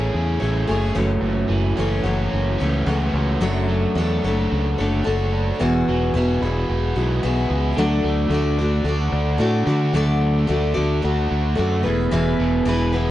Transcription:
Already playing: A2 E3 C#4 E4 G#4 C#5
0.14 E2 C#4
0.40 A1 A3 E4 G#4 C#5
0.67 F#1 A3 E4 G#4 C#5
0.94 F#1 F#2 E3 F#3 A3 C#4 C#5
1.21 F#1 F#2
1.48 F#1 E3
1.77 F#1 E3 A3 C#4 C#5
2.03 F#1 E3 A3 C#4 F#4 C#5
2.31 F#1 C#4
2.58 C#2 A3 C#4 C#5
2.63 E3 A3
2.86 C#2 E3 A3 C#4 F#4 C#5
3.14 C#2 C#4
3.40 F#1 F#2 F#3 A3 D4 A4 C#5
3.68 F#3
3.95 E2 A3 D4 A4
4.00 C#5
4.24 F#1 A3 D4 F#4 A4 C#5
4.51 C#2 D4
4.78 F#1 A3 D4 A4 C#5
5.04 F#1 A3 D4 F#4 A4 C#5
5.33 D4
5.59 E1 E2 E3 B3 E4 F#4 G#4
5.88 E1 F#3
6.14 E1 B3 E4 F#4 G#4
6.41 E1 E4 F#4 G#4
6.45 E4
6.69 E1 B3
6.96 B1 G#3 E4 F#4 G#4
7.23 B1 B3 E4 F#4 G#4
7.49 C#2 B3
7.76 D2 D3 F#3 A3 D4 F#4 D5
8.04 D2 A3
8.29 D2 D3 A3 D4 F#4
8.34 D5
8.58 A3 D4 F#4 D5
8.84 D2 A3 D4 F#4
8.89 D5
9.12 D2 D4
9.38 A2 A3 D4 F#4 D5
9.66 D3 A3 D4 F#4 D5
9.93 D2 D3 F#3 A3 D4 F#4 D5
10.21 A3
10.47 D2 D3 A3 D4 F#4 D5
10.74 D2 A3 D4 F#4 D5
11.02 D2 A3 D4 F#4 D5
11.30 D2 D4
11.55 F#2 A3 D4 F#4 D5
11.83 E1 E2 E4 G#4 B4
12.11 E1 E2 E3 E4 G#4 B4
12.39 E1 B2
12.65 E1 E3 E4 G#4 B4
12.93 B3 E4 G#4 B4

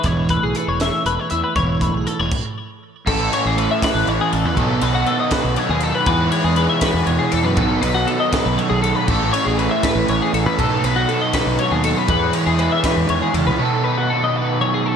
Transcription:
Already playing: B4
0.04 E1 E3 C#5, kick, closed hi-hat
0.29 A3 B4, kick, closed hi-hat
0.42 B1 G#4
0.55 A4 B4, closed hi-hat
0.68 E1 C#5
0.80 C#5 E5, snare, closed hi-hat
1.05 E1 A4 B4, closed hi-hat
1.19 B4 C#5
1.30 E2 E4 E5, closed hi-hat
1.44 B4
1.55 E1 E3 C#5, kick, closed hi-hat
1.81 A3 B4, kick, closed hi-hat
1.94 B1 G#4
2.07 A4, closed hi-hat
2.20 E1 B4 C#5
2.31 kick, crash
3.06 A1 A2 E3 A3 C#4 E4 A4, kick, crash
3.19 B4
3.33 C#4 C#5, ride
3.45 A1 G#4
3.56 A3 A4 B4, ride
3.69 B4 E5
3.82 B4, kick, snare, ride
3.95 A1
4.07 A1 E3 B4 C#5, ride
4.21 G#4
4.33 A1 A4, ride
4.45 E2 B4
4.56 B1 B2 D#3 F#3 B3 D#4 A4, kick, ride
4.81 B1 D#4 B4, ride
4.95 F#4
5.06 B3 A4, ride
5.20 D#5
5.31 F#4 B4, kick, snare, ride
5.44 B1
5.56 F#3 A4 C#5, ride
5.69 D#2 G#4
5.81 A4, ride
5.95 B4
6.06 E2 E3 G#3 B3 D#4 E4 F#4 G#4 B4, kick, ride
6.11 B4
6.32 C#5, ride
6.44 E2 G#4
6.56 G#3 B4, ride
6.69 E5
6.81 F#4 B4, kick, snare, ride
6.94 E2
7.06 E2 B2 C#5, ride
7.19 G#4
7.32 E2 A4, ride
7.45 F#2 B4
7.56 B1 B2 D#3 F#3 B3 D#4 F#4 A4, kick, ride
7.60 A4
7.82 B1 D#4 B4, ride
7.95 F#4
8.07 B3 A4, ride
8.20 D#5
8.32 E4 B4, kick, snare, ride
8.46 B1 F#4
8.58 F#3 A4 C#5, ride
8.70 B1 G#4
8.82 A4, ride
8.95 B4
9.07 A1 A2 E3 A3 C#4 E4 A4, kick, crash
9.23 B4
9.33 C#4 C#5, ride
9.45 A1 G#4
9.58 A3 B4, ride
9.71 E5
9.83 B4, kick, snare, ride
9.95 A1
10.08 A1 E3 B4 C#5, ride
10.22 G#4
10.33 A1 A4, ride
10.46 E2 B4
10.58 B1 B2 D#3 F#3 B3 D#4 A4, kick, ride
10.84 B1 D#4 B4, ride
10.96 F#4
11.09 B3 A4, ride
11.21 D#5
11.33 F#4 B4, kick, snare, ride
11.46 B1
11.59 F#3 A4 C#5, ride
11.71 D#2 G#4
11.84 A4, ride
11.97 B4
12.08 E2 E3 G#3 B3 E4 G#4 B4, kick, ride
12.33 C#5, ride
12.46 E2 G#4
12.59 G#3 B4, ride
12.72 E5
12.84 E3 B4, kick, snare, ride
12.96 E2
13.09 E2 D#3 C#5, ride
13.22 G#4
13.34 E2 C#3 A4, ride
13.47 C#2 B4
13.58 B2 D#3 F#3 B3 D#4 A4
13.84 D#4 B4
13.98 F#4
14.10 B3 A4
14.24 D#5
14.35 F#4 B4
14.61 F#3 A4 C#5
14.74 G#4
14.86 A4

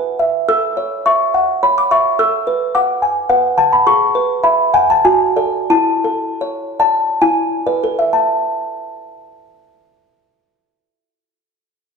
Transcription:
Already playing: E4 B4
0.19 E5
0.48 A4 E6
0.77 C#5
1.06 E5 C#6
1.34 F#5
1.63 C#5 B5
1.78 D6
1.91 E5 C#6
2.19 A4 E6
2.47 B4
2.75 F#5 D6
3.02 G#5
3.29 B4 F#5
3.58 F#5 A5
3.73 B5
3.87 G#4 C#6
4.15 B4
4.44 E5 B5
4.74 F#5 G#5
4.90 A5
5.05 F#4 G#5
5.36 A4 D5
5.70 E4 A5
6.04 A4
6.41 C#5
6.80 D5 A5
7.22 E4 G#5
7.67 B4 D5
7.84 A4
7.99 E5
8.13 A5

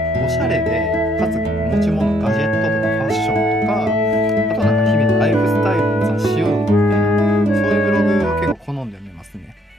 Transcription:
Already playing: E2 E5
0.15 B2
0.41 E4
0.66 A4
0.94 E4
1.19 A3
1.45 E2
1.72 G#3
2.00 G#3 E4
2.24 A2 C#5
2.53 E3
2.83 E4
3.09 A4 F#5
3.35 E4
3.62 A3
3.86 A4 E5
4.13 E4
4.37 A3
4.59 A2 D5
4.86 A3
5.09 F#4
5.33 D4 B4
5.55 A3
5.79 D4
6.01 A3
6.24 F#4
6.45 D4
6.67 G#2 G#4
6.92 G#3
7.18 E4
7.46 D4 C#5
7.71 G#3
7.95 D4
8.20 E2 B4
8.47 D4

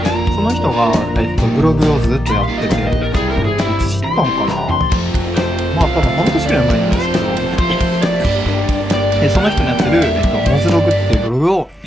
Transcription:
Already playing: F2
0.03 A#2 D3 F3 A#3 D4 F4 A#5, snare, closed hi-hat
0.14 A#3 D4 F4
0.27 A#2 D3, kick
0.37 A#3 D4 F4
0.49 A#2 D3, closed hi-hat
0.58 A#3 D4 F4
0.69 A#2 D3 F3 A#3 D4 F4
0.81 A#3 D4 F4
0.93 F2 A#2 D3 F3 A#3 D4 F4, snare, closed hi-hat
1.15 A#2 D3 F3 A#3 D4 F4, kick
1.37 A#1 A#2 D#3 G3 A#3 D#4 G4, kick, closed hi-hat
1.59 A#1 A#2 D#3 A#3 D#4 G4
1.70 A#3 D#4 G4
1.81 A#2 D#3 G3 A#3 D#4 G4, snare, closed hi-hat
1.92 A#3 D#4 G4
2.04 A#2 D#3, kick
2.14 A#3 D#4 G4
2.25 A#2 D#3 C6, closed hi-hat
2.36 A#3 D#4 G4
2.43 F5
2.47 A#2 D#3 G3 A#3 D#4 G4
2.58 A#3 D#4 G4 D#5, snare
2.69 A#1 A#2 D#3 A#3 D#4 G4 F5, snare, closed hi-hat
2.87 D#5
2.91 A#2 D#3 A#3 D#4 G4, kick
3.01 A#4
3.12 C2 C3 E3 G3 C4 E4 G4 G#4, kick, closed hi-hat
3.31 G3 A#4
3.35 G2 C3 E3 C4 E4 G4
3.45 C4 E4 G4 G#4
3.57 C3 E3 G3 C4 E4 G4, snare, closed hi-hat
3.69 C4 E4 G4
3.81 C3 E3, kick
3.91 C4 E4 G4
4.03 C3 E3 C6
4.13 C4 E4 G4
4.25 C3 E3 G3 C4 E4 G4
4.36 C4 E4 G4
4.47 C3 E3 G3 C4 E4 G4 A#5, snare
4.69 C3 E3 G3 C4 E4 G4 C6, mid tom
4.80 C4 E4 G4, floor tom
4.90 F2 C3 F3 A3 C4 F4 A4, kick, crash
5.14 F2, kick, ride
5.24 F3 A3 C4 A4
5.36 F2 C3 F3 A3 C4 A4 C5, snare, ride
5.58 F3 A3 C4 A4, ride
5.69 F3 A3 C4 A4
5.79 C2 F2 C3 F3 A3 C4 F4 F5, kick, ride
5.91 F3 A3 C4 A4
6.03 D2, kick, ride
6.16 snare
6.24 F2 C3 F3 A3 C4 A4, snare, ride
6.35 F3 A3 C4 A4
6.46 F3 A3 C4 A4 D5, ride
6.58 F3 A3 C4 A4
6.67 F2 C3 F3 A3 C4 A4, kick, ride
6.71 F4
6.92 F2 C5, kick, ride
7.02 F3 A3 C4 A4
7.13 F2 C3 F3 A3 C4 A4, snare, ride
7.35 F3 A3 C4 A4, ride
7.46 F3 A3 C4 A4
7.57 F2 C3 F3 A3 C4 F4 C5, kick, ride
7.68 F3 A3 C4 A4
7.80 F3, kick, ride
7.92 snare
8.02 F2 C3 F3 A3 C4 A4 D5, snare, ride
8.13 F3 A3 C4 A4
8.23 G2 D3 G3 A#3 D4 G4, kick, crash
8.35 G3 A#3 D4 G4
8.46 G2 D3 G3 A#3 D4 G4
8.69 G2, kick, ride
8.79 G3 A#3 D4 G4
8.90 G2 D3 G3 A#3 D4 G4 D5, snare, ride
9.12 G2 D3 G3 A#3 D4 G4, ride
9.35 D2 G5, kick, ride
9.45 G3 A#3 D4 G4
9.57 E2, kick, ride
9.77 G2 D3 G3 A#3 D4 G4, snare, ride
9.87 F5
10.01 G2 D3 G3 A#3 D4 G4 E5, snare, ride
10.12 G3 A#3 D4 G4
10.23 G2 D3 G3 A#3 D4 G4, kick, ride
10.46 G2 D5, kick, ride
10.58 G3 A#3 D4 G4
10.68 G2 D3 G3 A#3 D4 G4, snare, ride
10.91 G2 D3 G3 A#3 D4 G4, ride
11.03 G3 A#3 D4 G4
11.13 G3 D5, kick, ride
11.24 A#3 D4 G4

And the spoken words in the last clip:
その人が、えっと、ブログをずっとやってていつ知ったんかな？まあ多分半年ぐらい前なんですけどでその人のやってる、えっと、モズログっていうブログを